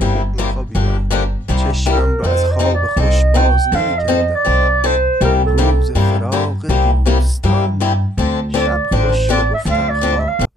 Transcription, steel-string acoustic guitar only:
0.01 C3 G3 A#3 E4 G4
0.38 C3 G3 A#3 E4 G4
0.75 D3 F3 A#3 D4 G4
1.10 D3 F3 A#3 D4 G4
1.48 C3 G3 A#3 E4 G4
1.86 C3 G3 A#3 E4 G4
2.24 F3 C4 D#4 A4
2.59 F3 C4 D#4 A4
2.97 F3 C4 D#4 A4
3.34 F3 C4 D#4 A4
3.72 F3 C4 D#4 A4
4.08 F3 C4 D#4 A4
4.45 F3 C4 D#4 A4
4.84 F3 C4 D#4 A4
5.21 C3 G3 A#3 E4 G4
5.58 C3 G3 A#3 E4 G4
5.95 C3 G3 A#3 E4 G4
6.32 C3 G3 A#3 E4 G4
6.69 C3 G3 A#3 E4 G4
7.05 C3 G3 A#3 E4 G4
7.43 C3 G3 A#3 E4 G4
7.80 C3 G3 A#3 E4 G4
8.18 D3 F3 C4 D4 A4
8.54 D3 F3 C4 D4 A4
8.92 D3 F3 C4 D4 A4
9.29 D3 F3 C4 D4 A4
9.66 D3 F3 C4 D4 A4
10.01 D3 F3 C4 D4 A4
10.39 D3 F3 C4 D4 A4

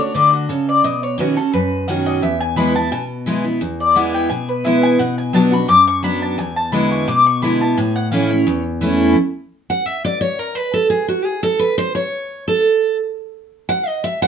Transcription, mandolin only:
0.00 C#5
0.14 D5
0.33 F#4
0.49 A4
0.69 D5
0.84 D#5
1.03 C#5
1.19 B4
1.37 A4
1.53 B4
1.88 F#5
2.06 D#5
2.23 E5
2.41 G#5
2.57 B5
2.76 A5
2.92 G#5
3.80 D5
3.96 F#5
4.14 G5
4.30 G#5
4.49 B4
4.65 E5
4.83 G#5
4.99 F#5
5.18 G#5
5.35 A5
5.53 B5
5.69 D6
5.87 C#6
6.04 B5
6.22 A5
6.39 G#5
6.56 A5
6.72 B5
6.92 C#6
7.08 D6
7.26 C#6
7.43 B5
7.61 A5
7.78 G#5
7.96 F#5
8.12 F5
8.30 C#5

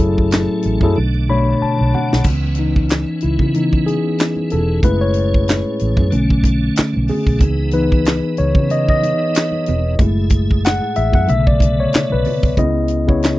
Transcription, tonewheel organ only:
Already playing: A2 A3 C#4
0.96 D3 A3 D4
2.24 E3 B3 C#4
4.84 A2 G#4
6.11 D3 A3 C#4
7.39 E3 B3 D#4
9.99 A2 E4 G#4
11.27 B2 A3 B3

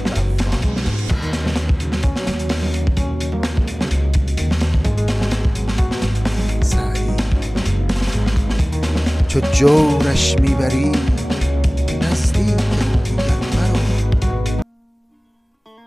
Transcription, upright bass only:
Already playing: G#1
0.16 F#1
0.52 B1
0.86 G#2
1.10 D#2
2.26 D#2
3.90 C#2
4.37 D#2
4.85 G#1
6.02 G#1
7.66 F#1
8.12 G#1
8.59 D#2
9.76 D#2
11.40 C#2
11.88 D#2
12.34 G#1
13.52 G#1

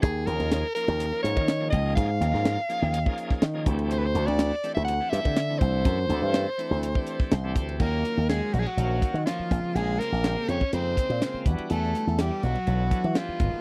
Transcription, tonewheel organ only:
0.27 F3 A#3 C#4 D#4 G#4
0.76 F3 A#3 C#4 D#4 A#4
1.12 F3 A#3 C#4 D#4 A#4
1.60 F3 A#3 C#4 D#4 G#4
2.21 F3 A#3 C#4 D#4 A#4
2.69 F3 A#3 C#4 D#4 G#4
3.06 F3 A#3 C#4 D#4 G#4
3.54 F3 A#3 C#4 D#4 G#4
3.67 E3 A3 C4 D4 G4
4.15 E3 A3 C4 D4 F#4
4.64 E3 A3 C4 D4 G4
5.00 E3 A3 C4 D4 G4
5.49 E3 A3 C4 D4 E4
6.09 E3 A3 C4 D4 A4
6.58 E3 A3 C4 D4 E4
6.95 E3 A3 C4 D4 G4
7.31 C5
7.44 E3 A3 C4 D4 G4
7.80 D#3 F#3 A#3 C#4 F4
8.29 D#3 F#3 A#3 C#4 F4
8.77 D#3 F#3 A#3 C#4 F5
9.26 D#3 F#3 A#3 C#4 F4
9.51 C#3 G#3 A#3 C4 F4
10.24 C#3 G#3 A#3 C4 G4
10.73 C#3 G#3 A#3 C4 D#4
11.21 C#3 G#3 A#3 C4 F4
11.46 E3 G3 B3 D4 F#4
12.18 E3 G3 B3 D4 A4
12.66 E3 F#3 B3 D4 A4
13.15 E3 G3 B3 D4 G4
13.39 D#3 G#3 A#3 B3 F#4

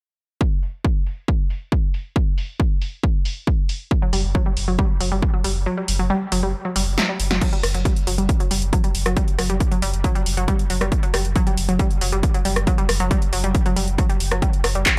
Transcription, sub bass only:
4.13 F#1
4.24 F#1
4.57 F#1
4.68 F#1
5.01 F#1
5.12 F#1
5.45 F#1
5.56 F#1
5.88 F#1
5.99 F#1
6.32 F#1
6.43 F#1
6.76 F#1
6.87 F#1
7.19 F#1
7.31 F#1
7.63 F#1
7.74 F#1
8.07 F#1
8.18 F#1
8.51 F#1
8.62 F#1
8.95 F#1
9.06 F#1
9.39 F#1
9.50 F#1
9.82 F#1
9.94 F#1
10.26 F#1
10.37 F#1
10.70 F#1
10.81 F#1
11.14 F#1
11.25 F#1
11.57 F#1
11.69 F#1
12.01 F#1
12.13 F#1
12.45 F#1
12.56 F#1
12.89 F#1
13.00 F#1
13.33 F#1
13.44 F#1
13.77 F#1
13.88 F#1
14.20 F#1
14.31 F#1
14.64 F#1
14.75 F#1

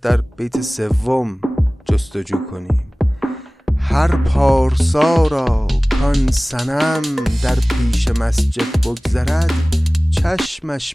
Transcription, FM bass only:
3.68 C#2
3.90 C#2
4.35 C#2
4.80 E2
5.47 F1
5.69 F1
6.14 F1
7.26 A#1
7.48 A#1
7.93 A#1
8.38 C#2
9.05 D#2
9.28 D#2
9.72 D#2
10.17 F#2

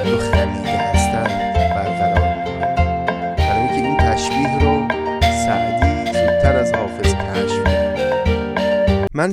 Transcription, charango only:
0.03 A#4 D5 G5 A#5
0.19 A#4 D5 A#5
0.34 G4 A#4 D5 G5 A#5
0.64 A#4 D5 G5 A#5
0.78 A#4 D5 A#5
0.93 G4 A#4 D5 G5 A#5
1.24 A#4 D5 G5 A#5
1.39 A#4 D5 A#5
1.54 A4 C5 F5
1.85 A4 C5 F5
2.00 C5 F5
2.15 A4 C5 F5
2.45 A4 C5 F5
2.60 C5 F5
2.76 A4 C5 F5
3.07 A4 C5 F5
3.22 C5 F5
3.37 G4 A#4 D#5 G5 A#5
3.68 A#4 D#5 G5 A#5
3.84 A#4 D#5 A#5
3.99 G4 A#4 D#5 G5 A#5
4.29 A#4 D#5 G5 A#5
4.45 A#4 D#5 A#5
4.60 G4 A#4 D#5 G5 A#5
4.91 A#4 D#5 G5 A#5
5.06 A#4 D#5 A#5
5.21 A#4 D5 F5
5.52 A#4 D5 F5
5.67 D5 F5
5.83 A#4 D5 F5
6.13 A#4 D5 F5
6.28 D5 F5
6.43 A#4 D5 F5
6.73 A#4 D5 F5
6.88 D5 F5
7.03 G4 A#4 D5 G5 A#5
7.35 A#4 D5 G5 A#5
7.50 A#4 D5 A#5
7.65 G4 A#4 D5 G5 A#5
7.96 A#4 D5 G5 A#5
8.11 A#4 D5 A#5
8.25 G4 A#4 D5 G5 A#5
8.56 A#4 D5 G5 A#5
8.71 A#4 D5 A#5
8.87 G4 A#4 D5 G5 A#5

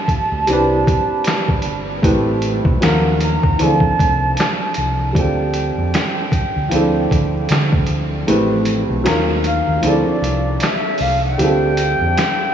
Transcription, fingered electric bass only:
0.32 D2
0.48 C2
1.65 G1
2.04 A1
2.66 B1
2.83 D#2
3.44 D#2
3.61 D2
3.81 muted fingered electric bass stroke
4.00 C2
4.78 C2
5.16 D2
5.78 F2
6.56 D2
6.72 D2
7.12 D2
7.50 D3
7.89 D2
8.28 A1
8.90 B1
9.06 D#2
9.67 D#2
9.83 D2
10.22 C2
11.00 C2
11.39 D2
12.01 F2

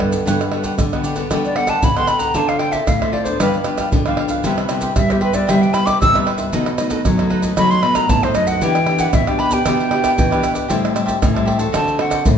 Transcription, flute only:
1.45 D5
1.56 F#5
1.69 A5
1.84 B5
1.97 C6
2.08 B5
2.19 A#5
2.35 A5
2.48 F5
2.59 G5
2.72 E5
2.87 F5
3.01 E5
3.13 D5
3.25 C5
3.41 B4
4.97 E5
5.12 G4
5.22 B4
5.35 D5
5.49 E5
5.62 G5
5.74 B5
5.86 D6
6.01 E6
7.57 B5
7.71 C6
7.82 B5
7.95 A#5
8.10 A5
8.24 C5
8.35 D#5
8.47 F#5
8.63 G5
9.00 F#5
9.14 E5
9.28 G5
9.39 B5
9.53 G5
11.75 A5
12.00 F#5

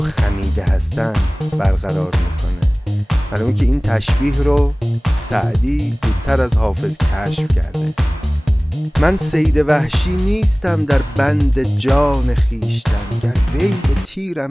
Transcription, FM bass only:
0.18 D#2
0.43 D2
0.67 D#2
0.92 D#3
1.16 D#2
1.40 D#3
1.52 D#3
1.65 D#2
1.89 D#3
2.14 D#2
2.38 G1
2.62 G#1
2.87 G#2
3.11 G#1
3.35 G#2
3.48 G#2
3.60 G#1
3.84 G#2
4.09 G#1
4.33 A#1
4.82 A#2
5.06 A#1
5.31 A#2
5.43 A#2
5.55 A#1
5.79 A#2
6.04 F2
6.28 D2
6.52 D#2
6.77 D#3
7.01 D#2
7.26 D#3
7.38 D#3
7.50 D#2
7.75 D#3
7.99 D#2
8.23 D2
8.48 D#2
8.72 D#3
8.97 D#2
9.21 D#3
9.33 D#3
9.45 D#2
9.70 D#3
9.94 D#2
10.18 G1
10.43 G#1
10.67 G#2
10.92 G#1
11.16 G#2
11.28 G#2
11.40 G#1
11.64 G#2
11.89 G#1
12.13 A#1
12.62 A#2
12.87 A#1
13.11 A#2
13.23 A#2
13.36 A#1
13.60 A#2
13.84 F2

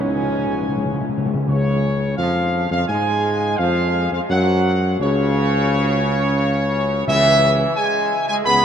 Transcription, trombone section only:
0.00 F3 G#3
1.47 C#3
2.19 F3
2.70 F3
2.88 G#3
3.59 F3
4.13 F3
4.30 F#3
5.00 C#3
7.07 E3
7.76 G#3
8.28 G#3
8.45 B3

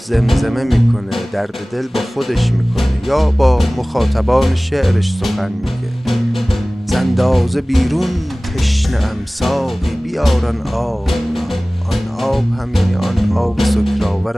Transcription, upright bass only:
0.14 B2
0.31 C#3
0.71 A#2
2.35 A#1
2.76 C2
3.03 muted upright bass stroke
3.16 C#2
3.58 D#2
3.98 C#2
4.41 E2
4.82 F#2
5.22 G#2
5.63 B2
6.05 A#2
6.48 G#2
6.89 F#2
7.32 F2
7.58 muted upright bass stroke
7.73 D#2
8.15 E2
8.58 C#2
8.99 D#2
9.26 muted upright bass stroke
9.40 F2
9.81 D#2
10.23 D2
10.65 C2
11.06 D#2
11.48 F2
11.92 A2
12.33 A#2
12.59 muted upright bass stroke
12.74 F#2
13.16 G#2
13.30 F2
13.44 C#2
13.58 C#2
14.00 F2

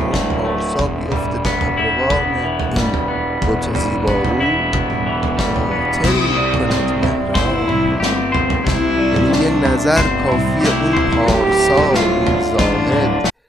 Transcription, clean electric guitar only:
Already playing: A2 D3 A3 E4
0.12 D3
0.45 A3
0.79 E2
1.12 G3
1.45 B3
1.77 E4
2.10 B3
2.44 E3
2.76 G3
3.08 B3
3.42 E2
3.75 G3
4.08 B3
4.40 E4
4.73 B3
5.06 E3
5.37 G3
5.71 B3
6.03 C3
6.37 G3
6.69 C4
7.02 E4
7.34 C5
7.68 E4
8.00 G4
8.32 C5
8.64 C3
8.98 G3
9.30 C4
9.63 E4
9.96 C5
10.28 E4
10.61 G4
10.93 C5
11.27 D2
11.59 A2
11.93 A2
12.26 D3
12.58 F4
12.91 D3
13.25 A3

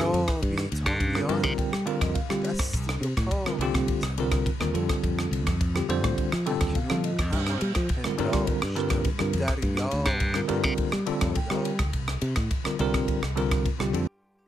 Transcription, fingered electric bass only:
0.00 G2
0.13 F2
0.42 G2
0.72 D2
0.86 G2
1.29 G2
1.43 C3
1.72 G3
2.01 F2
2.30 G3
2.59 G2
2.74 C2
3.01 C3
3.17 A2
3.44 muted fingered electric bass stroke
3.58 C2
3.74 C3
4.02 C2
4.60 D#2
4.74 F2
5.03 F2
5.31 C2
5.46 F2
5.88 F2
6.04 A2
6.33 F3
6.61 D#2
6.91 F3
7.18 F2
7.32 G2
7.62 G3
7.76 F3
8.05 muted fingered electric bass stroke
8.19 G2
8.33 G3
8.63 G2
9.20 G2
9.34 F2
9.63 G2
9.92 D2
10.06 G2
10.49 G2
10.64 C3
10.93 G3
11.21 F2
11.50 G3
11.79 D2
11.93 C2
12.22 C3
12.37 A2
12.66 muted fingered electric bass stroke
12.79 C2
12.94 C3
13.22 C2
13.80 C2
13.93 F2

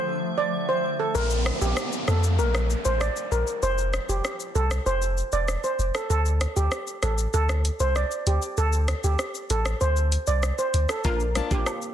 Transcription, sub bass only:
1.15 A#1
1.62 A#1
2.08 F2
2.39 A#1
2.86 A1
3.32 A#1
3.63 F1
4.09 F1
4.55 C2
4.86 F1
5.33 E1
5.79 F1
6.10 D2
6.57 D2
7.03 A1
7.34 D2
7.80 C2
8.27 D2
8.58 D2
9.04 D2
9.50 A1
9.81 D2
10.28 C2
10.74 D2
11.05 A#1
11.51 A#1

